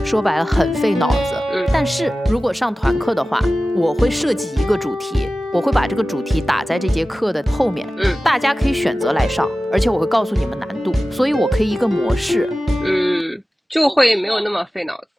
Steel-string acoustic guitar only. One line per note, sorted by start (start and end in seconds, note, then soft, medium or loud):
0.00 0.48 D2 medium
0.00 0.73 D4 medium
0.00 0.53 G4 medium
0.52 1.05 D3 medium
0.56 0.73 E4 loud
0.75 0.92 D4 medium
0.95 1.12 B3 loud
1.10 1.63 A2 medium
1.10 2.26 C#4 loud
1.69 2.05 B2 medium
2.06 2.26 C#3 medium
2.27 2.79 D2 medium
2.27 3.20 A3 soft
2.83 3.37 D3 medium
2.83 3.03 F4 medium
3.03 3.41 A4 medium
3.21 4.57 A3 soft
3.41 3.94 A2 medium
3.41 3.99 F4 medium
4.00 4.53 D3 medium
4.00 4.38 D4 medium
4.39 4.57 A4 medium
4.56 5.10 G2 medium
4.56 5.14 G4 medium
5.14 5.68 D3 medium
5.14 6.88 G4 loud
5.53 6.09 D4 soft
5.72 6.26 D3 medium
5.72 6.67 B3 medium
6.10 6.31 D4 soft
6.31 6.84 D3 medium
6.31 6.89 D4 soft
6.69 6.86 B3 soft
6.88 7.42 D2 medium
6.88 7.83 A3 soft
7.46 8.00 D3 medium
7.46 8.24 D4 soft
7.83 8.05 A3 soft
8.04 8.58 A2 medium
8.04 8.24 C4 medium
8.24 8.62 D4 medium
8.42 9.77 A3 soft
8.62 9.16 D3 medium
8.62 9.00 F4 medium
9.00 10.35 F#3 soft
9.00 9.19 A4 medium
9.19 9.74 D2 medium
9.19 9.39 C5 medium
9.40 10.74 A4 medium
9.78 10.32 D3 medium
9.78 10.15 A3 soft
10.16 10.93 A3 soft
10.36 10.90 A2 medium
10.36 11.52 F#3 medium
10.75 11.33 D4 soft
10.94 11.48 D3 medium
10.94 11.52 A3 soft
11.34 11.52 C5 medium
11.51 12.05 G2 medium
11.51 11.71 A4 medium
11.71 12.09 G4 medium
11.91 12.10 F4 medium
12.10 12.64 D3 medium
12.10 12.48 G4 medium
12.29 12.48 F4 medium
12.51 12.67 D4 medium
12.67 13.21 D3 medium
12.67 13.21 D4 medium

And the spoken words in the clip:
说白了，很费脑子。嗯但是如果上团课的话，我会设计一个主题，我会把这个主题打在这节课的后面，嗯大家可以选择来上，而且我会告诉你们难度，所以我可以一个模式，嗯，就会没有那么费脑子。